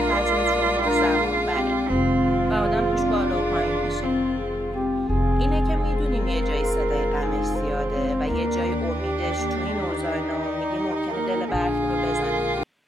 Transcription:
Already playing: upright bass A#1, string section A#2 G#3 D4, cello F4, flugelhorn A#4
0.13 vibraphone A#4, flugelhorn D5
0.84 vibraphone D4, flugelhorn A#4
1.20 vibraphone G#4
1.55 vibraphone C4, flugelhorn G4
1.89 upright bass F1, string section D#3 F4, cello C4, vibraphone C4, flugelhorn F4
2.61 vibraphone G#4
2.96 vibraphone C4, cello D4
3.32 vibraphone G#4
4.02 vibraphone C4, cello C4
4.38 vibraphone G#4
4.74 vibraphone C4, flugelhorn G4
5.09 upright bass F1, string section D#3 G#3 F4, cello C4, vibraphone C4, flugelhorn G#4
5.79 flugelhorn G#4, vibraphone G#4
6.15 vibraphone C4, flugelhorn A#4
6.52 vibraphone G#4
7.22 vibraphone D#4, flugelhorn G#4
7.56 vibraphone G#4, flugelhorn C5
7.94 vibraphone C4
8.28 upright bass D#2, vibraphone A#3, cello D4, string section G4 D5, flugelhorn A#4
8.98 flugelhorn G4, vibraphone G4
9.37 vibraphone A#3
9.69 flugelhorn D#4, vibraphone G4
10.42 cello D#4, vibraphone D5
10.80 vibraphone G4
11.11 vibraphone A#3, flugelhorn A#4
11.43 flugelhorn A#4
11.48 upright bass A#1, string section D3 G#3 A#3, vibraphone D4, cello F4, flugelhorn G#4
12.23 vibraphone A#4
12.54 flugelhorn G4
12.58 vibraphone D4

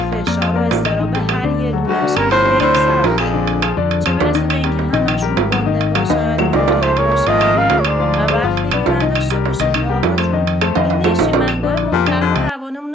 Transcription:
Already playing: fingered electric bass A#1, grand piano F3
0.00 grand piano F4 F5
0.12 low timbale
0.27 fingered electric bass F2, grand piano A#3 A#4 D5, high timbale
0.41 grand piano F3 F4 F5, high timbale, claves
0.56 grand piano A#3 A#4 D5
0.71 fingered electric bass A1, high timbale, low timbale
0.85 grand piano D#3 D#4 D#5, high timbale, claves
1.00 grand piano D#3 D#4 D#5
1.14 grand piano G3 G4 A4, high timbale
1.29 high timbale, low timbale, claves
1.43 fingered electric bass D2, grand piano D3 D4 D5
1.73 grand piano F#3 F#4 A4
1.87 baritone saxophone D2, grand piano F#3 F#4 A4, trumpet F#4
2.02 grand piano D3 D4 D5
2.16 fingered electric bass G1, baritone saxophone G2, trumpet A#4, high timbale, claves
2.31 baritone saxophone A2, grand piano F3 F4 G4, trumpet C5, high timbale
2.45 low timbale
2.60 fingered electric bass D2, baritone saxophone A2, grand piano D3 D4 D5, trumpet C5, high timbale
2.75 grand piano D3 D4, high timbale, claves
2.89 grand piano F3 F4 G4
3.04 fingered electric bass A#1, baritone saxophone G2, trumpet A#4, high timbale, low timbale
3.18 baritone saxophone F2, grand piano F3 F4 G#4, trumpet G#4, high timbale, claves
3.33 grand piano D3 D4 D5
3.47 high timbale
3.62 grand piano F3 F4 G#4, high timbale, low timbale, claves
3.77 fingered electric bass F2, grand piano D3 D4 D5
3.91 high timbale
4.06 fingered electric bass F2, grand piano F3 F4 G#4, high timbale, claves
4.20 fingered electric bass D#2, grand piano D3 D4 D5, low timbale
4.35 grand piano D#3 D#4 D#5, high timbale
4.50 high timbale, claves
4.64 grand piano G3 G4 A#4, high timbale
4.79 low timbale
4.93 fingered electric bass A#1, grand piano D#3 D#4 D#5, high timbale
5.07 grand piano D#3 D#4 D#5, high timbale, claves
5.22 grand piano G3 G4 A#4
5.37 fingered electric bass G#1, high timbale, low timbale
5.51 grand piano F#3 F#4 G#4, high timbale, claves
5.66 grand piano D#3 D#4 D#5
5.81 high timbale
5.95 grand piano F#3 F#4 G#4, high timbale, low timbale, claves
6.09 fingered electric bass D#2, grand piano D#3 D#4 D#5, high timbale
6.38 grand piano F#3 F#4 G#4, low timbale, claves
6.53 fingered electric bass C#2, baritone saxophone A#2, grand piano D#3 D#4 D#5, trumpet D5, low timbale
6.68 grand piano F3 F4 F5, low timbale
6.82 baritone saxophone G#2, trumpet C5, high timbale, claves
6.97 baritone saxophone A#2, grand piano G#3 G#4 A#4, trumpet C#5, high timbale
7.12 low timbale
7.26 fingered electric bass G#1, baritone saxophone A#2, grand piano F3 F4 F5, trumpet D#5, high timbale
7.41 grand piano F3 F4 F5, high timbale, claves
7.55 baritone saxophone C#3, grand piano G#3 G#4 A#4, trumpet F5
7.70 fingered electric bass D2, high timbale, low timbale
7.77 baritone saxophone A#2, trumpet C#5
7.85 baritone saxophone G#2, grand piano G#3 G#4 C5, trumpet D5, high timbale, claves
8.00 grand piano F3 F4 F5
8.14 high timbale
8.28 grand piano G#3 G#4 C5, high timbale, low timbale, claves
8.43 fingered electric bass G1, grand piano F3 F4 F5
8.57 high timbale
8.71 fingered electric bass B1, grand piano B3 B4 D5, high timbale, claves
8.86 fingered electric bass C2, grand piano F3 F4 F5, low timbale
9.00 grand piano D#3 D#4 D#5, high timbale
9.15 high timbale, claves
9.30 grand piano G3 G4 A#4, high timbale
9.45 low timbale
9.60 fingered electric bass C2, grand piano D#3 D#4 D#5, high timbale
9.74 grand piano D#3 D#4 D#5, high timbale, claves
9.89 grand piano G3 G4 A#4
10.03 fingered electric bass F2, high timbale, low timbale
10.18 grand piano A3 A4 C5, high timbale, claves
10.33 grand piano D#3 D#4 D#5
10.47 high timbale
10.61 grand piano A3 A4 C5, high timbale, low timbale, claves
10.75 fingered electric bass F2, grand piano D#3 D#4 D#5, high timbale
10.90 high timbale
11.04 grand piano A3 A4 C5, low timbale, claves
11.19 fingered electric bass A#1, grand piano D#3 D#4 D#5, low timbale
11.33 grand piano D3 D4 D5, low timbale
11.48 high timbale, claves
11.63 grand piano D3 D4 D5
11.77 high timbale
11.92 fingered electric bass F2, baritone saxophone A#2, grand piano F3 F4 G4
12.06 baritone saxophone C3, grand piano D3 D4 D5, high timbale, claves
12.21 baritone saxophone D3, grand piano F3 F4 G4
12.35 fingered electric bass C#2, baritone saxophone C3, high timbale

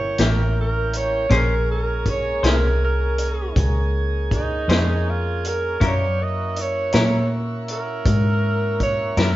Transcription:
Already playing: fingered electric bass G1, tonewheel organ E3 A#3 C#4 G4, tenor saxophone C#5
0.18 fingered electric bass A1, clean electric guitar E3 A#3 C#4 G4, tenor saxophone A#4, snare, closed hi-hat
0.61 tenor saxophone A#4
0.93 tenor saxophone C#5, closed hi-hat
1.30 fingered electric bass A#1, tonewheel organ G#3 A#3 C#4 G#4, clean electric guitar A#3 C#4 G#4 C5, kick, closed hi-hat
1.36 tenor saxophone A#4
1.71 tenor saxophone A#4
2.06 kick, closed hi-hat
2.10 tenor saxophone C#5
2.43 fingered electric bass C2, clean electric guitar A#3 C#4 G#4 C5, snare, closed hi-hat
2.48 tenor saxophone A#4
2.84 tenor saxophone A#4
3.18 closed hi-hat
3.56 fingered electric bass C#2, kick, closed hi-hat
4.31 tenor saxophone D#4, kick, closed hi-hat
4.68 fingered electric bass F2, clean electric guitar A#3 C#4 G#4 C5, snare, closed hi-hat
5.09 tenor saxophone F4
5.45 tenor saxophone A#4, closed hi-hat
5.80 fingered electric bass F#2, clean electric guitar F#3 C#4 E4 A#4, tonewheel organ B3 D4 F4 G4, kick, closed hi-hat
5.86 tenor saxophone C#5
6.19 tonewheel organ A#3 C#4 E4 F#4, tenor saxophone D#5
6.56 closed hi-hat
6.61 tenor saxophone C#5
6.92 fingered electric bass A#2, clean electric guitar F#3 C#4 E4 A#4, snare, closed hi-hat
7.68 tenor saxophone A#4, closed hi-hat
8.05 fingered electric bass G#2, kick, closed hi-hat
8.80 tenor saxophone C#5, kick, closed hi-hat
9.17 fingered electric bass F#2, clean electric guitar F#3 C#4 E4 A#4, tenor saxophone A#4, snare, closed hi-hat

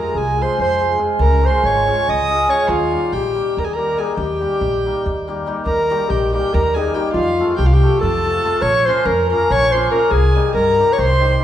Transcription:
Already playing: hammered dulcimer G#3, clarinet A#4
0.00 violin A#5
0.15 upright bass C2, clarinet G#4, violin G#5
0.37 hammered dulcimer G#3 C4 F4 G#4
0.42 clarinet C5, violin C6
0.58 upright bass F2, clarinet C5, violin C6
0.80 hammered dulcimer G#3 C4 F4 G#4
0.97 hammered dulcimer G#3 C4 F4 G#4
1.19 upright bass C#2, clarinet A#4, violin A#5
1.41 hammered dulcimer G#3 C#4 F4 G#4, clarinet C5
1.47 violin C6
1.63 upright bass G#1, clarinet C#5, violin C#6
1.86 hammered dulcimer G#3 C#4 F4 G#4
2.09 upright bass C#2, clarinet D#5, violin D#6
2.29 hammered dulcimer G#3 C#4 F4 G#4
2.47 hammered dulcimer G#3 C#4 F4 G#4, clarinet C#5, violin C#6
2.68 upright bass D#2, clarinet F4, violin F5
2.91 hammered dulcimer G3 A#3 D#4 G4
3.12 upright bass A#1, clarinet G4, violin G5
3.34 hammered dulcimer G3 A#3 D#4 G4
3.57 upright bass D#2, clarinet A#4, violin A#5
3.64 clarinet G#4, violin G#5
3.73 hammered dulcimer G3, clarinet A#4, violin A#5
3.78 hammered dulcimer A#3 D#4 G4
3.97 hammered dulcimer G3 A#3 D#4 G4, clarinet G#4, violin G#5
4.17 upright bass D#2, clarinet G4, violin G5
4.40 hammered dulcimer G3 A#3 D#4 G4
4.61 upright bass A#1
4.85 hammered dulcimer G3 A#3 D#4 G4
5.06 upright bass D#2
5.27 hammered dulcimer G3 A#3 D#4 G4
5.46 hammered dulcimer G3 A#3 D#4 G4
5.65 upright bass D#2, clarinet A#4, violin A#5
5.90 hammered dulcimer D#3 G3 A#3 D#4 G4
6.09 upright bass A#1, clarinet G4, violin G5
6.33 hammered dulcimer D#3 G3 A#3 D#4 G4, clarinet G4, violin G5
6.53 upright bass D#2, clarinet A#4, violin A#5
6.74 hammered dulcimer D#3 G3 A#3 D#4 G4, clarinet G#4, violin G#5
6.94 hammered dulcimer D#3 G3 A#3 D#4 G4, clarinet G4, violin G5
7.13 upright bass F2, clarinet F4, violin F5
7.39 hammered dulcimer F3 A3 C4 F4 A4
7.57 upright bass C2, clarinet G4, violin G5
7.65 clarinet F4, violin F5
7.73 clarinet G4, violin G5
7.82 hammered dulcimer F3 A3 C4 F4 A4
8.01 upright bass F2, clarinet A4, violin A5
8.25 hammered dulcimer F3 A3 C4 F4 A4
8.44 hammered dulcimer F3 A3 C4 F4 A4
8.62 upright bass A#1, clarinet C#5, violin C#6
8.86 hammered dulcimer F3 A#3 C#4 F4 A#4, clarinet C5, violin C6
9.05 upright bass F2, clarinet A#4, violin A#5
9.29 hammered dulcimer F3 A#3 C#4 F4 A#4, clarinet A#4, violin A#5
9.50 upright bass A#1, clarinet C#5, violin C#6
9.72 hammered dulcimer F3 A#3 C#4 F4 A#4, clarinet C5, violin C6
9.90 hammered dulcimer F3 A#3 C#4 F4 A#4, clarinet A#4, violin A#5
10.10 upright bass C2, clarinet G#4, violin G#5
10.35 hammered dulcimer D#3 G3 C4 D#4 G4
10.54 upright bass G2, clarinet A#4, violin A#5
10.79 hammered dulcimer D#3 G3 C4 D#4 G4
10.93 clarinet C#5, violin C#6
10.98 upright bass C2, clarinet C5, violin C6
11.20 hammered dulcimer D#3 G3 C4 D#4 G4
11.40 hammered dulcimer D#3 G3

